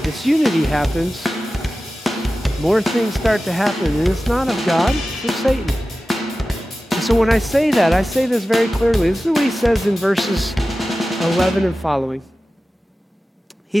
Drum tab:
CC |----------------|----------------|----------------|x---------------|
HH |o-o-o-o-o-o-o-o-|o-o-o-o-o-o-o-o-|o-o-o-o-o-o-----|--x-x-x-x-x-x-x-|
SD |----o-------o---|----o-------oo--|----o-------oooo|----o-------o---|
FT |----------------|----------------|----------------|----------------|
BD |o-----o-o------o|o-----o-o------o|o-----o-o-o-----|o-----o-o------o|

CC |----------------|----------------|----------------|x---------------|
HH |x-x-x-x-x-x-x-x-|x-x-x-x-x-x-x-x-|x-x-x-x---------|----------------|
SD |----o-------oo--|----o-------o---|----o---oooooooo|o---------------|
FT |----------------|----------------|----------------|o---------------|
BD |o-----o-o-----o-|------o-o------o|o-----o-o-------|----------------|